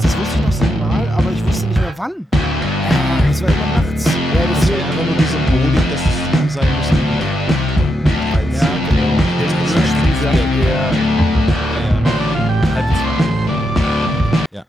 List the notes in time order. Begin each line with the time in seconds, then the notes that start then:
0.03 D1 D2 A2 D3, kick, snare, floor tom
0.33 D2 A2, floor tom
0.48 kick
0.60 A1 D2 A2, snare, floor tom
0.90 D2 A2, floor tom
1.19 A1 D2 A2, kick, snare, floor tom
1.48 D2 A2, kick, floor tom
1.76 kick, crash
2.33 D1 D2, kick, snare, crash
2.61 G1 G2, ride
2.90 C2 C3, snare, ride
3.19 D1 D2, kick, ride
3.48 D1 D2, kick, snare, ride
3.77 D1 D2, kick, ride
4.05 F1 F2, snare, ride
4.33 D1 D2, kick, ride
4.62 F2, kick, snare, ride
4.92 ride
5.19 D1 D2, snare, ride
5.47 C2 C3, kick, ride
5.77 F1 F2, kick, snare, ride
6.06 kick, ride
6.33 muted picked electric bass stroke, muted distorted electric guitar stroke, snare, ride
6.62 D1 D2, kick, ride
6.90 D1 D2, kick, snare, ride
7.19 G1 G2, ride
7.47 C2 C3, snare, ride
7.77 D1 D2, kick, ride
8.05 D1 D2, kick, snare, ride
8.34 D1 D2, kick, ride
8.60 F1 F2, snare, ride
8.90 D1 D2, kick, ride
9.19 F1 F2, kick, snare, ride
9.48 ride
9.75 D1 D2, snare, ride
10.04 C2 C3, kick, ride
10.33 kick, snare, ride
10.61 G1 G2, kick, ride
10.89 D1 D2, snare
11.19 mid tom
11.35 floor tom
11.48 D1 D2 A2 D3, kick, snare, crash
11.76 D2 A2
11.91 kick
12.03 A1 D2 A2 D3 C4, snare, open hi-hat
12.20 D4
12.33 D2 A2 F4
12.49 G4
12.63 D2 A2, kick, snare, open hi-hat
12.76 A4
12.90 D2 A2 D3, kick
13.04 C5
13.18 A1 D2 A2, snare, open hi-hat
13.47 F1 D2 A2 D5
13.76 D1 D2 A2 D3, kick, snare, open hi-hat
14.05 F1 D2 A2
14.20 kick
14.33 A1 D2 A2 D3, snare, open hi-hat